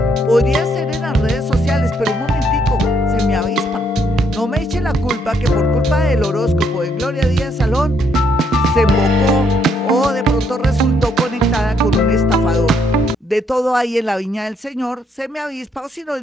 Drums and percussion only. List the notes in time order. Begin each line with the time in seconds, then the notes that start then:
0.16 closed hi-hat
0.53 cross-stick, closed hi-hat
0.93 closed hi-hat
1.15 kick, cross-stick, closed hi-hat
1.29 kick, closed hi-hat
1.53 kick
1.67 closed hi-hat
1.92 cross-stick
2.05 cross-stick, closed hi-hat
2.29 kick
2.42 closed hi-hat
2.66 kick, closed hi-hat
2.80 kick, closed hi-hat
3.19 closed hi-hat
3.42 closed hi-hat
3.56 cross-stick, closed hi-hat
3.96 closed hi-hat
4.18 kick, cross-stick, closed hi-hat
4.33 closed hi-hat
4.56 kick
4.71 closed hi-hat
4.95 kick, cross-stick
5.09 cross-stick, closed hi-hat
5.34 cross-stick
5.46 kick, closed hi-hat
5.85 closed hi-hat
6.24 closed hi-hat
6.60 cross-stick, closed hi-hat
7.00 closed hi-hat
7.22 kick, closed hi-hat
7.37 kick, closed hi-hat
7.60 kick, cross-stick
7.75 closed hi-hat
7.99 cross-stick
8.14 snare
8.39 snare
8.52 snare
8.64 snare
8.89 kick, crash
9.27 closed hi-hat
9.50 closed hi-hat
9.64 snare, clap, closed hi-hat
10.03 closed hi-hat
10.26 kick, snare, closed hi-hat
10.41 closed hi-hat
10.64 kick
10.79 closed hi-hat
11.02 kick, snare, closed hi-hat
11.17 snare, clap, closed hi-hat
11.42 snare
11.54 closed hi-hat
11.78 closed hi-hat
11.93 kick, closed hi-hat
12.32 closed hi-hat
12.54 closed hi-hat
12.68 snare, clap, closed hi-hat
13.08 closed hi-hat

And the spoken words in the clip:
Podría ser en las redes sociales, pero un momentico, se me avispa. No me eche la culpa que por culpa del horóscopo de Gloria Díaz Salón se embocó o de pronto resultó conectada con un estafador de todo ahí en la viña del Señor, se me avispa o si no es